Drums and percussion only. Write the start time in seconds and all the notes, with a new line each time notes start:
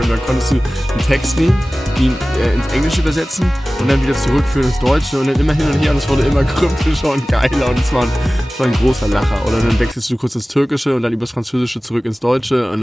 0.03 kick, snare, clap, shaker
0.17 closed hi-hat
0.26 open hi-hat, shaker
0.41 closed hi-hat
0.51 kick, shaker
0.65 cross-stick, closed hi-hat
0.75 open hi-hat, shaker
0.89 closed hi-hat
1.00 kick, snare, clap, shaker
1.13 snare, closed hi-hat
1.24 snare, open hi-hat, shaker
1.37 snare, closed hi-hat, shaker
1.47 kick, tambourine, shaker
1.61 snare, closed hi-hat, tambourine
1.72 open hi-hat, tambourine, shaker
1.86 closed hi-hat, tambourine
1.96 kick, snare, clap, tambourine, shaker
2.10 snare, closed hi-hat, tambourine
2.20 open hi-hat, tambourine, shaker
2.34 snare, closed hi-hat, tambourine
2.45 kick, tambourine, shaker
2.58 tambourine
2.69 open hi-hat, tambourine, shaker
2.83 closed hi-hat
2.93 kick, snare, clap, tambourine, shaker
3.07 snare, closed hi-hat, tambourine
3.17 open hi-hat, tambourine, shaker
3.31 closed hi-hat, tambourine
3.41 kick, tambourine, shaker
3.55 closed hi-hat, tambourine
3.66 open hi-hat, tambourine, shaker
3.79 cross-stick, clap, closed hi-hat, tambourine
3.89 kick, snare, clap, tambourine, shaker
4.04 closed hi-hat, tambourine
4.13 open hi-hat, tambourine, shaker
4.28 cross-stick, closed hi-hat, tambourine
4.38 kick, tambourine, shaker
4.52 closed hi-hat, tambourine
4.63 open hi-hat, tambourine, shaker
4.76 closed hi-hat, tambourine
4.86 kick, snare, clap, tambourine, shaker
5.00 snare, closed hi-hat, tambourine
5.10 open hi-hat, tambourine, shaker
5.24 closed hi-hat, tambourine
5.35 kick, tambourine, shaker
5.48 snare, closed hi-hat, tambourine
5.59 open hi-hat, tambourine, shaker
5.73 closed hi-hat, tambourine
5.83 kick, snare, clap, tambourine, shaker
5.97 snare, closed hi-hat, tambourine
6.08 open hi-hat, tambourine, shaker
6.21 snare, closed hi-hat, tambourine
6.32 kick, tambourine, shaker
6.46 tambourine
6.56 open hi-hat, tambourine, shaker
6.70 closed hi-hat, tambourine
6.80 kick, snare, clap, tambourine, shaker
6.94 snare, closed hi-hat, tambourine
7.04 open hi-hat, tambourine, shaker
7.18 closed hi-hat, tambourine
7.28 kick, tambourine, shaker
7.42 closed hi-hat, tambourine
7.53 open hi-hat, tambourine, shaker
7.67 cross-stick, clap, closed hi-hat
7.77 kick, snare, clap, tambourine, shaker
7.90 closed hi-hat, tambourine
8.01 open hi-hat, tambourine, shaker
8.15 cross-stick, closed hi-hat, tambourine
8.25 kick, tambourine, shaker
8.39 cross-stick, closed hi-hat, tambourine
8.50 open hi-hat, tambourine, shaker
8.63 closed hi-hat
8.73 kick, snare, clap, tambourine, shaker
8.87 snare, closed hi-hat, tambourine
8.98 open hi-hat, tambourine, shaker
9.11 closed hi-hat, tambourine
9.22 kick, tambourine, shaker
9.35 snare, closed hi-hat, tambourine
9.46 open hi-hat, tambourine, shaker
9.60 closed hi-hat, tambourine
9.70 kick, snare, clap, tambourine, shaker
9.84 snare, closed hi-hat, tambourine